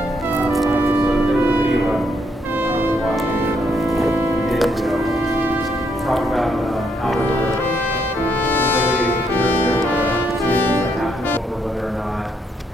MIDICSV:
0, 0, Header, 1, 6, 480
1, 0, Start_track
1, 0, Key_signature, 0, "major"
1, 0, Tempo, 557621
1, 194, Time_signature, 4, 2, 24, 8
1, 3074, Tempo, 576369
1, 5954, Tempo, 559701
1, 9677, End_track
2, 0, Start_track
2, 0, Title_t, "Trumpet"
2, 0, Program_c, 0, 56
2, 0, Note_on_c, 0, 81, 69
2, 186, Note_on_c, 0, 83, 70
2, 198, Note_off_c, 0, 81, 0
2, 1149, Note_off_c, 0, 83, 0
2, 1154, Note_on_c, 0, 83, 73
2, 1857, Note_off_c, 0, 83, 0
2, 2108, Note_on_c, 0, 84, 70
2, 2554, Note_off_c, 0, 84, 0
2, 2589, Note_on_c, 0, 84, 79
2, 3065, Note_off_c, 0, 84, 0
2, 3076, Note_on_c, 0, 84, 69
2, 4013, Note_off_c, 0, 84, 0
2, 4026, Note_on_c, 0, 84, 76
2, 4986, Note_on_c, 0, 83, 63
2, 4999, Note_off_c, 0, 84, 0
2, 5711, Note_off_c, 0, 83, 0
2, 5716, Note_on_c, 0, 65, 87
2, 5950, Note_on_c, 0, 67, 106
2, 5963, Note_off_c, 0, 65, 0
2, 6431, Note_on_c, 0, 72, 126
2, 6444, Note_off_c, 0, 67, 0
2, 6913, Note_off_c, 0, 72, 0
2, 6919, Note_on_c, 0, 69, 127
2, 7863, Note_off_c, 0, 69, 0
2, 7891, Note_on_c, 0, 67, 121
2, 8371, Note_on_c, 0, 65, 121
2, 8383, Note_off_c, 0, 67, 0
2, 8706, Note_off_c, 0, 65, 0
2, 8849, Note_on_c, 0, 67, 122
2, 9313, Note_off_c, 0, 67, 0
2, 9566, Note_on_c, 0, 65, 116
2, 9677, Note_off_c, 0, 65, 0
2, 9677, End_track
3, 0, Start_track
3, 0, Title_t, "Trumpet"
3, 0, Program_c, 1, 56
3, 190, Note_on_c, 1, 76, 100
3, 416, Note_off_c, 1, 76, 0
3, 426, Note_on_c, 1, 74, 95
3, 1137, Note_off_c, 1, 74, 0
3, 1156, Note_on_c, 1, 71, 102
3, 1625, Note_off_c, 1, 71, 0
3, 2108, Note_on_c, 1, 72, 104
3, 2554, Note_off_c, 1, 72, 0
3, 2599, Note_on_c, 1, 69, 106
3, 3070, Note_off_c, 1, 69, 0
3, 3076, Note_on_c, 1, 64, 93
3, 4012, Note_off_c, 1, 64, 0
3, 4036, Note_on_c, 1, 67, 98
3, 5685, Note_off_c, 1, 67, 0
3, 5721, Note_on_c, 1, 62, 68
3, 5827, Note_off_c, 1, 62, 0
3, 5956, Note_on_c, 1, 64, 98
3, 6444, Note_on_c, 1, 67, 127
3, 6456, Note_off_c, 1, 64, 0
3, 6915, Note_off_c, 1, 67, 0
3, 6920, Note_on_c, 1, 65, 106
3, 7883, Note_on_c, 1, 62, 105
3, 7896, Note_off_c, 1, 65, 0
3, 8363, Note_off_c, 1, 62, 0
3, 8367, Note_on_c, 1, 62, 108
3, 8833, Note_off_c, 1, 62, 0
3, 8848, Note_on_c, 1, 62, 108
3, 9313, Note_off_c, 1, 62, 0
3, 9565, Note_on_c, 1, 62, 87
3, 9677, Note_off_c, 1, 62, 0
3, 9677, End_track
4, 0, Start_track
4, 0, Title_t, "French horn"
4, 0, Program_c, 2, 60
4, 0, Note_on_c, 2, 62, 67
4, 193, Note_on_c, 2, 65, 75
4, 206, Note_off_c, 2, 62, 0
4, 1151, Note_off_c, 2, 65, 0
4, 1156, Note_on_c, 2, 65, 79
4, 1858, Note_off_c, 2, 65, 0
4, 2111, Note_on_c, 2, 64, 72
4, 2556, Note_off_c, 2, 64, 0
4, 2588, Note_on_c, 2, 64, 73
4, 3064, Note_off_c, 2, 64, 0
4, 3076, Note_on_c, 2, 64, 75
4, 4012, Note_off_c, 2, 64, 0
4, 4030, Note_on_c, 2, 64, 63
4, 4454, Note_off_c, 2, 64, 0
4, 4512, Note_on_c, 2, 64, 75
4, 4736, Note_off_c, 2, 64, 0
4, 4754, Note_on_c, 2, 60, 73
4, 4995, Note_on_c, 2, 62, 72
4, 5008, Note_off_c, 2, 60, 0
4, 5239, Note_on_c, 2, 65, 74
4, 5252, Note_off_c, 2, 62, 0
4, 5476, Note_on_c, 2, 64, 65
4, 5489, Note_off_c, 2, 65, 0
4, 5709, Note_off_c, 2, 64, 0
4, 5714, Note_on_c, 2, 62, 61
4, 5948, Note_off_c, 2, 62, 0
4, 6443, Note_on_c, 2, 52, 80
4, 6580, Note_off_c, 2, 52, 0
4, 7401, Note_on_c, 2, 53, 76
4, 7538, Note_off_c, 2, 53, 0
4, 8370, Note_on_c, 2, 53, 78
4, 8507, Note_off_c, 2, 53, 0
4, 9323, Note_on_c, 2, 53, 79
4, 9460, Note_off_c, 2, 53, 0
4, 9677, End_track
5, 0, Start_track
5, 0, Title_t, "Euphonium"
5, 0, Program_c, 3, 58
5, 0, Note_on_c, 3, 60, 78
5, 187, Note_off_c, 3, 60, 0
5, 192, Note_on_c, 3, 59, 82
5, 674, Note_on_c, 3, 62, 72
5, 687, Note_off_c, 3, 59, 0
5, 910, Note_off_c, 3, 62, 0
5, 915, Note_on_c, 3, 65, 77
5, 1153, Note_on_c, 3, 64, 77
5, 1166, Note_off_c, 3, 65, 0
5, 1628, Note_on_c, 3, 62, 81
5, 1641, Note_off_c, 3, 64, 0
5, 2106, Note_off_c, 3, 62, 0
5, 2112, Note_on_c, 3, 60, 69
5, 2219, Note_off_c, 3, 60, 0
5, 2353, Note_on_c, 3, 64, 79
5, 2586, Note_off_c, 3, 64, 0
5, 2592, Note_on_c, 3, 62, 68
5, 2834, Note_on_c, 3, 60, 71
5, 2847, Note_off_c, 3, 62, 0
5, 3076, Note_off_c, 3, 60, 0
5, 3080, Note_on_c, 3, 62, 64
5, 3312, Note_on_c, 3, 60, 69
5, 3325, Note_off_c, 3, 62, 0
5, 4031, Note_on_c, 3, 64, 80
5, 4043, Note_off_c, 3, 60, 0
5, 5715, Note_off_c, 3, 64, 0
5, 6922, Note_on_c, 3, 64, 88
5, 7030, Note_off_c, 3, 64, 0
5, 7156, Note_on_c, 3, 62, 82
5, 7394, Note_off_c, 3, 62, 0
5, 7405, Note_on_c, 3, 60, 84
5, 7512, Note_off_c, 3, 60, 0
5, 7640, Note_on_c, 3, 65, 94
5, 7749, Note_off_c, 3, 65, 0
5, 7884, Note_on_c, 3, 64, 91
5, 8366, Note_on_c, 3, 62, 86
5, 8378, Note_off_c, 3, 64, 0
5, 8604, Note_on_c, 3, 65, 96
5, 8617, Note_off_c, 3, 62, 0
5, 8835, Note_off_c, 3, 65, 0
5, 8841, Note_on_c, 3, 64, 82
5, 8948, Note_off_c, 3, 64, 0
5, 9081, Note_on_c, 3, 62, 98
5, 9189, Note_off_c, 3, 62, 0
5, 9319, Note_on_c, 3, 64, 90
5, 9426, Note_off_c, 3, 64, 0
5, 9561, Note_on_c, 3, 62, 100
5, 9677, Note_off_c, 3, 62, 0
5, 9677, End_track
6, 0, Start_track
6, 0, Title_t, "Tuba"
6, 0, Program_c, 4, 58
6, 0, Note_on_c, 4, 41, 89
6, 187, Note_off_c, 4, 41, 0
6, 193, Note_on_c, 4, 43, 91
6, 1636, Note_on_c, 4, 35, 77
6, 1649, Note_off_c, 4, 43, 0
6, 1944, Note_off_c, 4, 35, 0
6, 2113, Note_on_c, 4, 33, 91
6, 3999, Note_off_c, 4, 33, 0
6, 4032, Note_on_c, 4, 31, 71
6, 4976, Note_off_c, 4, 31, 0
6, 4996, Note_on_c, 4, 31, 76
6, 5702, Note_off_c, 4, 31, 0
6, 5955, Note_on_c, 4, 36, 111
6, 6359, Note_off_c, 4, 36, 0
6, 6922, Note_on_c, 4, 36, 90
6, 7321, Note_off_c, 4, 36, 0
6, 7889, Note_on_c, 4, 35, 106
6, 8286, Note_off_c, 4, 35, 0
6, 8848, Note_on_c, 4, 35, 105
6, 9243, Note_off_c, 4, 35, 0
6, 9677, End_track
0, 0, End_of_file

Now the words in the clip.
um, I was uh, there was a video I, I was watching uh, a few days ago. They talked about um, how there were uh, in the early days of the church there were a bunch of schisms that happened over whether or not